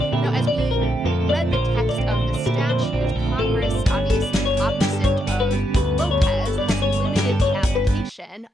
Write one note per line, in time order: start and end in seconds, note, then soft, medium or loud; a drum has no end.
0.00 2.20 D3 medium
0.00 0.80 A3 soft
0.00 0.57 C4 medium
0.00 0.12 F4 medium
0.00 0.12 D5 medium
0.12 0.48 A#2 medium
0.12 1.05 E4 soft
0.12 0.24 G4 medium
0.24 0.35 A4 medium
0.35 1.05 F2 medium
0.35 0.47 C5 medium
0.47 0.70 D5 medium
0.58 0.94 A#1 medium
0.58 1.49 C4 medium
0.71 0.82 A#4 medium
0.82 1.29 A3 medium
0.82 1.06 G4 medium
1.05 1.53 F2 medium
1.05 1.49 A#2 medium
1.05 1.49 F4 medium
1.05 1.29 A4 medium
1.29 1.55 A3 medium
1.29 1.41 D5 medium
1.41 1.52 C5 medium
1.51 1.87 A#1 medium
1.51 2.22 A#2 medium
1.51 2.46 F4 medium
1.51 1.76 C5 medium
1.75 3.15 A3 medium
1.75 1.88 A4 medium
1.89 2.11 D5 medium
1.98 2.34 A#1 medium
1.98 2.92 C4 medium
2.11 2.34 C5 medium
2.21 3.84 D3 medium
2.34 2.46 D5 medium
2.46 2.82 A#2 medium
2.46 3.39 E4 soft
2.46 2.58 G4 medium
2.58 2.69 A4 medium
2.69 3.40 F2 medium
2.69 2.81 C5 medium
2.81 3.05 D5 medium
2.93 3.11 A#1 medium
2.93 3.84 C4 medium
3.05 3.16 A#4 medium
3.15 3.37 A#1 medium
3.15 3.61 A3 medium
3.15 3.39 G4 medium
3.38 3.60 A1 medium
3.38 3.83 A#2 medium
3.38 3.84 F4 medium
3.38 3.62 A4 medium
3.62 3.86 G1 medium
3.62 3.86 A3 medium
3.62 3.75 D5 medium
3.75 3.87 C5 medium
3.85 4.22 G1 medium
3.85 5.03 G2 medium
3.85 4.55 D3 medium
3.85 4.09 B3 medium
3.85 4.32 C#4 medium
3.85 4.81 F#4 medium
3.85 4.10 C#5 medium
3.85 kick loud
3.85 closed hi-hat medium
4.09 5.26 B3 medium
4.09 4.22 A4 medium
4.09 kick medium
4.09 closed hi-hat medium
4.22 4.45 D5 medium
4.33 4.69 G1 medium
4.33 5.27 C#4 medium
4.33 snare loud
4.33 closed hi-hat medium
4.45 4.68 C#5 medium
4.56 6.92 D3 medium
4.56 closed hi-hat medium
4.69 4.81 D5 medium
4.80 5.16 G2 medium
4.80 4.92 G4 medium
4.80 5.75 G4 medium
4.80 snare loud
4.80 closed hi-hat medium
4.92 5.04 A4 medium
5.03 5.73 G2 medium
5.03 5.17 C#5 medium
5.03 kick medium
5.03 closed hi-hat medium
5.17 5.40 D5 medium
5.27 5.63 G1 medium
5.27 5.40 B3 medium
5.27 closed hi-hat medium
5.40 6.22 C#4 soft
5.40 5.52 B4 medium
5.51 5.98 B3 medium
5.51 5.75 G4 medium
5.51 closed hi-hat medium
5.74 6.23 D2 medium
5.74 6.19 G2 medium
5.74 6.20 F#4 medium
5.74 5.99 B4 medium
5.74 kick medium
5.74 closed hi-hat medium
5.98 6.19 B3 medium
5.98 6.11 D5 medium
5.98 closed hi-hat medium
6.11 6.22 C#5 medium
6.22 6.58 G1 medium
6.22 7.39 G2 medium
6.22 7.17 F#4 medium
6.22 6.47 C#5 medium
6.22 kick loud
6.22 closed hi-hat medium
6.46 7.87 B3 medium
6.46 6.58 A4 medium
6.46 closed hi-hat medium
6.58 6.81 D5 medium
6.68 7.05 G1 medium
6.68 7.63 C#4 medium
6.68 snare loud
6.68 closed hi-hat medium
6.82 7.05 C#5 medium
6.92 8.10 D3 medium
6.92 closed hi-hat medium
7.05 7.17 D5 medium
7.15 7.51 G2 medium
7.15 7.29 E4 medium
7.15 7.29 G4 medium
7.15 snare loud
7.15 closed hi-hat medium
7.29 8.10 G4 soft
7.29 7.40 A4 medium
7.40 8.10 G2 medium
7.40 7.53 C#5 medium
7.40 kick medium
7.40 closed hi-hat medium
7.53 7.76 D5 medium
7.63 7.99 G1 medium
7.63 8.10 C#4 medium
7.63 kick loud
7.63 closed hi-hat medium
7.75 7.87 B4 medium
7.87 8.10 B3 medium
7.87 8.10 G4 medium
7.87 kick medium
7.87 closed hi-hat medium